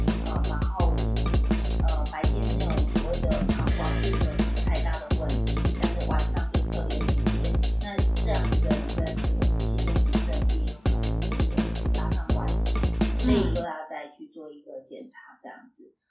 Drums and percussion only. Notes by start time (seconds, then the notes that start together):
0.00 cross-stick
0.08 snare, closed hi-hat
0.26 closed hi-hat
0.36 kick
0.44 closed hi-hat
0.62 kick, closed hi-hat
0.80 kick, closed hi-hat
0.98 closed hi-hat
1.16 closed hi-hat
1.26 cross-stick
1.34 kick, closed hi-hat
1.44 cross-stick
1.51 snare, closed hi-hat
1.58 closed hi-hat
1.64 closed hi-hat
1.70 closed hi-hat
1.80 kick
1.88 closed hi-hat
2.06 closed hi-hat
2.24 kick, closed hi-hat
2.42 closed hi-hat
2.45 closed hi-hat
2.47 closed hi-hat
2.50 closed hi-hat
2.60 closed hi-hat
2.70 cross-stick
2.77 kick, closed hi-hat
2.87 cross-stick
2.91 cross-stick
2.95 cross-stick, snare, closed hi-hat
3.00 cross-stick
3.13 closed hi-hat
3.23 kick
3.31 snare, closed hi-hat
3.41 high tom
3.49 kick, snare, closed hi-hat
3.59 mid tom
3.67 kick, closed hi-hat, crash
3.85 closed hi-hat
4.03 closed hi-hat
4.13 cross-stick
4.21 kick, closed hi-hat
4.31 cross-stick
4.39 snare, closed hi-hat
4.56 closed hi-hat
4.67 kick
4.75 closed hi-hat
4.93 closed hi-hat
5.11 kick, closed hi-hat
5.29 closed hi-hat
5.47 closed hi-hat
5.57 cross-stick
5.65 kick, closed hi-hat
5.75 cross-stick
5.77 cross-stick
5.80 cross-stick, closed hi-hat
5.83 cross-stick, snare
5.86 cross-stick
5.89 cross-stick
6.00 closed hi-hat
6.11 kick
6.19 closed hi-hat
6.37 kick, closed hi-hat
6.54 kick, closed hi-hat
6.73 closed hi-hat
6.90 closed hi-hat
7.01 cross-stick
7.08 kick, closed hi-hat
7.18 cross-stick
7.26 snare, closed hi-hat
7.44 closed hi-hat
7.55 kick
7.63 closed hi-hat
7.81 closed hi-hat
7.98 kick, closed hi-hat
8.16 closed hi-hat
8.34 closed hi-hat
8.45 cross-stick
8.52 kick, closed hi-hat
8.63 cross-stick
8.71 snare, closed hi-hat
8.89 closed hi-hat
8.98 kick
9.07 closed hi-hat
9.16 snare
9.24 kick, closed hi-hat
9.42 kick, closed hi-hat
9.60 closed hi-hat
9.78 closed hi-hat
9.87 cross-stick
9.96 kick, closed hi-hat
10.06 cross-stick
10.13 snare, closed hi-hat
10.33 closed hi-hat
10.42 kick
10.49 closed hi-hat
10.67 closed hi-hat
10.86 kick, closed hi-hat
11.03 closed hi-hat
11.22 closed hi-hat
11.32 cross-stick
11.40 kick, closed hi-hat
11.51 cross-stick
11.57 snare, closed hi-hat
11.75 closed hi-hat
11.86 kick
11.94 closed hi-hat
12.12 kick, closed hi-hat
12.30 kick, closed hi-hat
12.48 closed hi-hat
12.66 closed hi-hat
12.75 cross-stick
12.83 kick, closed hi-hat
12.93 cross-stick
13.01 snare, closed hi-hat
13.19 closed hi-hat
13.29 kick
13.36 closed hi-hat
13.55 closed hi-hat